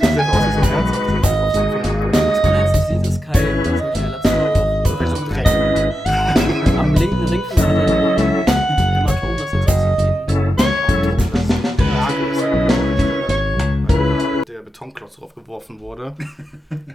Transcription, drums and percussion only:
0.03 snare loud
0.03 closed hi-hat medium
0.03 shaker soft
0.33 kick medium
0.33 snare soft
0.33 closed hi-hat medium
0.33 shaker soft
0.63 kick medium
0.63 snare soft
0.63 closed hi-hat medium
0.63 shaker soft
0.93 closed hi-hat medium
1.24 kick loud
1.24 closed hi-hat medium
1.24 shaker medium
1.54 closed hi-hat medium
1.54 shaker soft
1.84 snare soft
1.84 closed hi-hat medium
2.13 snare medium
2.13 closed hi-hat medium
2.13 shaker soft
2.44 kick medium
2.44 closed hi-hat medium
2.44 shaker soft
2.74 kick medium
2.74 closed hi-hat medium
2.74 shaker soft
3.04 closed hi-hat medium
3.04 shaker soft
3.34 kick loud
3.34 closed hi-hat medium
3.34 shaker medium
3.64 closed hi-hat soft
3.95 snare soft
3.95 closed hi-hat medium
4.25 snare medium
4.25 closed hi-hat medium
4.25 shaker soft
4.55 kick medium
4.55 closed hi-hat medium
4.55 shaker soft
4.85 kick medium
4.85 closed hi-hat medium
4.85 shaker soft
5.15 closed hi-hat medium
5.46 kick loud
5.46 closed hi-hat medium
5.46 shaker medium
5.76 closed hi-hat medium
6.06 closed hi-hat medium
6.36 snare loud
6.36 closed hi-hat medium
6.36 shaker soft
6.66 kick medium
6.66 snare soft
6.66 closed hi-hat medium
6.66 shaker soft
6.96 kick medium
6.96 closed hi-hat medium
6.96 shaker soft
7.27 closed hi-hat medium
7.57 kick loud
7.57 closed hi-hat medium
7.57 shaker medium
7.88 closed hi-hat medium
8.18 snare soft
8.18 closed hi-hat medium
8.47 snare loud
8.47 closed hi-hat medium
8.47 shaker soft
8.78 kick medium
8.78 snare soft
8.78 closed hi-hat medium
8.78 shaker soft
9.08 kick medium
9.08 closed hi-hat medium
9.08 shaker soft
9.38 closed hi-hat medium
9.68 kick loud
9.68 closed hi-hat medium
9.68 shaker medium
9.99 closed hi-hat medium
10.29 closed hi-hat medium
10.59 snare loud
10.59 closed hi-hat medium
10.59 shaker soft
10.89 kick medium
10.89 closed hi-hat medium
10.89 shaker soft
11.19 kick medium
11.19 snare soft
11.19 shaker soft
11.34 snare medium
11.49 snare medium
11.64 snare medium
11.79 kick loud
11.79 crash medium
12.09 closed hi-hat medium
12.39 closed hi-hat medium
12.69 snare medium
12.69 closed hi-hat medium
12.99 kick medium
12.99 snare soft
12.99 closed hi-hat medium
13.29 snare soft
13.29 closed hi-hat medium
13.59 closed hi-hat medium
13.89 kick medium
13.89 closed hi-hat medium
14.20 closed hi-hat soft

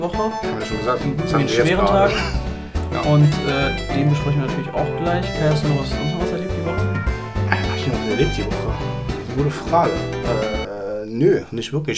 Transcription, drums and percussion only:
0.02 snare soft
0.13 brush sweep medium
0.13 kick soft
0.13 snare soft
0.43 kick soft
0.43 snare medium
0.43 hi-hat pedal medium
0.60 snare soft
0.72 brush sweep soft
0.72 kick soft
0.72 snare soft
1.00 kick soft
1.00 snare medium
1.00 hi-hat pedal medium
1.18 snare soft
1.30 brush sweep soft
1.30 kick soft
1.30 snare soft
1.39 snare soft
1.49 snare soft
1.59 kick soft
1.59 snare medium
1.59 hi-hat pedal medium
2.05 snare medium
2.17 snare medium
2.17 hi-hat pedal medium
2.34 kick medium
2.34 crash medium
2.46 brush sweep soft
2.46 kick soft
2.46 snare soft
2.75 kick soft
2.75 snare medium
2.75 hi-hat pedal medium
2.92 snare soft
3.04 brush sweep medium
3.04 kick soft
3.04 snare soft
3.33 kick soft
3.33 snare medium
3.33 hi-hat pedal medium
3.62 brush sweep soft
3.62 kick soft
3.62 snare soft
3.90 kick soft
3.90 snare medium
3.90 hi-hat pedal medium
4.19 brush sweep soft
4.19 kick soft
4.19 snare soft
4.48 kick soft
4.48 snare medium
4.48 hi-hat pedal medium
4.77 brush sweep soft
4.77 kick soft
4.77 snare soft
5.06 kick soft
5.06 snare medium
5.06 hi-hat pedal medium
5.34 brush sweep medium
5.34 kick soft
5.34 snare soft
5.63 kick soft
5.63 snare medium
5.63 hi-hat pedal medium
5.81 snare soft
5.92 brush sweep medium
5.92 kick soft
5.92 snare medium
6.20 kick soft
6.20 snare medium
6.20 hi-hat pedal medium
6.49 brush sweep soft
6.49 kick soft
6.49 snare soft
6.78 hi-hat pedal medium
6.95 high tom medium
7.06 brush sweep medium
7.06 kick medium
7.06 snare soft
7.06 crash medium
7.35 kick soft
7.35 snare medium
7.35 hi-hat pedal medium
7.64 brush sweep soft
7.64 kick soft
7.64 snare soft
7.93 kick soft
7.93 snare medium
7.93 hi-hat pedal medium
8.10 snare soft
8.22 brush sweep soft
8.22 kick soft
8.22 snare soft
8.51 kick soft
8.51 snare medium
8.51 hi-hat pedal medium
8.68 kick medium
8.80 brush sweep soft
8.80 kick soft
8.80 snare soft
9.09 kick soft
9.09 snare medium
9.09 hi-hat pedal medium
9.18 snare soft
9.28 snare soft
9.38 brush sweep medium
9.38 kick soft
9.38 snare soft
9.67 kick soft
9.67 snare medium
9.67 hi-hat pedal medium
9.84 snare soft
9.95 brush sweep soft
9.95 kick soft
9.95 snare soft
10.25 kick soft
10.25 snare medium
10.25 hi-hat pedal medium
10.42 snare soft
10.54 brush sweep soft
10.54 kick soft
10.54 snare soft

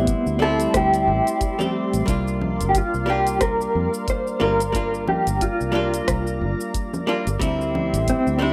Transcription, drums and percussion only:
0.07 kick loud
0.07 closed hi-hat medium
0.07 shaker medium
0.27 shaker soft
0.60 closed hi-hat soft
0.60 shaker medium
0.74 kick loud
0.74 cross-stick medium
0.74 closed hi-hat medium
0.74 shaker medium
0.94 closed hi-hat soft
0.94 shaker soft
1.27 closed hi-hat soft
1.27 shaker medium
1.41 kick loud
1.41 closed hi-hat medium
1.41 shaker medium
1.60 low conga medium
1.60 shaker soft
1.93 closed hi-hat soft
1.93 shaker medium
2.08 kick loud
2.08 closed hi-hat medium
2.08 shaker medium
2.28 shaker soft
2.41 low conga medium
2.61 closed hi-hat soft
2.61 shaker medium
2.75 kick loud
2.75 closed hi-hat medium
2.75 shaker medium
2.94 shaker soft
3.27 closed hi-hat soft
3.27 shaker medium
3.41 kick loud
3.41 cross-stick medium
3.41 closed hi-hat medium
3.41 shaker medium
3.61 shaker soft
3.94 shaker medium
4.08 kick loud
4.08 closed hi-hat medium
4.08 shaker medium
4.27 shaker soft
4.60 closed hi-hat soft
4.60 shaker medium
4.75 kick loud
4.75 closed hi-hat medium
4.75 shaker soft
4.94 shaker soft
5.08 low conga medium
5.27 closed hi-hat soft
5.27 shaker medium
5.41 kick loud
5.41 closed hi-hat medium
5.41 shaker medium
5.61 shaker soft
5.94 closed hi-hat soft
5.94 shaker medium
6.08 kick loud
6.08 cross-stick medium
6.08 closed hi-hat medium
6.08 shaker medium
6.27 shaker soft
6.61 shaker medium
6.74 kick medium
6.74 closed hi-hat medium
6.74 shaker medium
6.93 low conga medium
6.93 shaker soft
7.27 closed hi-hat soft
7.27 shaker medium
7.41 kick loud
7.41 closed hi-hat medium
7.41 shaker soft
7.61 shaker soft
7.75 low conga medium
7.94 closed hi-hat soft
7.94 shaker medium
8.08 kick medium
8.08 closed hi-hat medium
8.08 shaker medium
8.27 shaker soft

